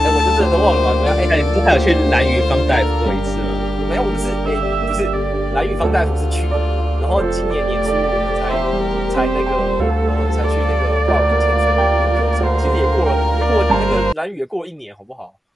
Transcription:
Already playing: upright piano D2 A2 A3 D4 F4, sub bass D2, ambient pad F3 F4 D5, viola A4, violin A5
0.07 upright piano A3
0.24 upright piano F4
0.40 upright piano D2, ambient pad A#3, viola G4, violin C5
0.57 upright piano D4
0.73 upright piano A#3
0.90 upright piano F4
1.05 upright piano D3, viola F4, violin D5
1.22 upright piano D4
1.38 upright piano A#3, viola A4
1.55 upright piano F4
1.72 upright piano D2, viola G4, violin C5
1.89 upright piano D4
2.06 upright piano A#3
2.22 upright piano F4
2.38 upright piano D3, viola F4
2.54 upright piano D4
2.71 upright piano A#3, viola A4, violin A#4
2.89 upright piano F4
3.06 sub bass G1, upright piano G2, violin G4, ambient pad G4 D5, viola A#4
3.26 upright piano D4
3.43 upright piano A#3
3.61 upright piano G4
3.78 upright piano D3, viola A#4
3.94 upright piano D4
4.11 upright piano A#3
4.29 upright piano G4
4.44 upright piano D3, viola E5
4.62 upright piano D4
4.81 upright piano A#3
4.97 upright piano G4
5.14 upright piano D3, viola D5
5.32 upright piano D4
5.51 upright piano A#3
5.69 upright piano G4
5.82 sub bass D2, upright piano D2 A4, ambient pad A3 F4 D5, violin F4
6.08 upright piano A3
6.32 upright piano F4
6.51 upright piano A4 D5
6.78 upright piano F4
7.00 upright piano A3
7.17 sub bass F1, violin G4, ambient pad G4 C5, viola A4, upright piano C5
7.21 upright piano F2
7.43 upright piano A3
7.50 viola D5
7.65 upright piano G4
7.85 upright piano A4 D5
8.09 upright piano G4
8.30 upright piano A3
8.49 sub bass E1, upright piano E2 E5, ambient pad G3, viola C5
8.73 upright piano G3
8.81 viola A#4
8.94 upright piano G4
9.14 upright piano C4, viola C5
9.36 upright piano G4
9.47 upright piano G5
9.59 upright piano G3
9.79 sub bass D2, upright piano D2 F5, ambient pad A3 F4 D5, violin A4, viola A4
10.02 upright piano A3
10.22 upright piano F4
10.43 upright piano A4, viola D5
10.65 upright piano F4
10.87 upright piano A3
11.08 upright piano D2 D5, ambient pad A#3, violin A#4
11.31 upright piano A#3
11.52 upright piano F4
11.76 upright piano A#4 G5
11.99 upright piano F4
12.19 upright piano A#3
12.40 upright piano D2, viola C5
12.44 upright piano F5
12.64 upright piano D3
12.84 upright piano F4
13.06 upright piano A#4 G5, viola A#4
13.28 upright piano F4
13.41 viola D5
13.49 upright piano A#3
13.70 sub bass G1, upright piano G2 A5, ambient pad G4 D5, viola C5
13.91 upright piano A#3

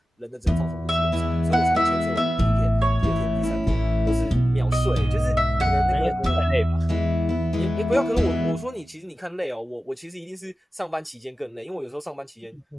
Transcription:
0.46 upright bass E2, steel-string acoustic guitar E2
0.89 mandolin E5
1.12 steel-string acoustic guitar E3 G#3 B3 E4
1.52 steel-string acoustic guitar B3 E4, mandolin F#5
1.75 steel-string acoustic guitar E3 G#3 B3 E4, mandolin E5
2.16 steel-string acoustic guitar B3 E4, mandolin E5
2.39 upright bass A1, steel-string acoustic guitar A2
2.82 mandolin C#5
3.03 upright bass G#1, steel-string acoustic guitar E3 A3 C#4 E4
3.43 steel-string acoustic guitar C#4 E4
3.67 upright bass A1, steel-string acoustic guitar E3 A3 C#4 E4
4.07 steel-string acoustic guitar C#4 E4
4.31 upright bass B1, steel-string acoustic guitar B2
4.72 mandolin D#5
4.96 steel-string acoustic guitar G#2
5.37 mandolin E5
5.60 steel-string acoustic guitar F#2, mandolin F#5
6.24 upright bass E2, steel-string acoustic guitar E2, mandolin E5
6.89 steel-string acoustic guitar E3 G#3 B3 E4
7.29 steel-string acoustic guitar B3 E4
7.53 steel-string acoustic guitar E3 G#3 B3 E4
7.93 steel-string acoustic guitar B3 E4
8.16 steel-string acoustic guitar E2 B2 E3 G#3 B3 E4, upright bass E2

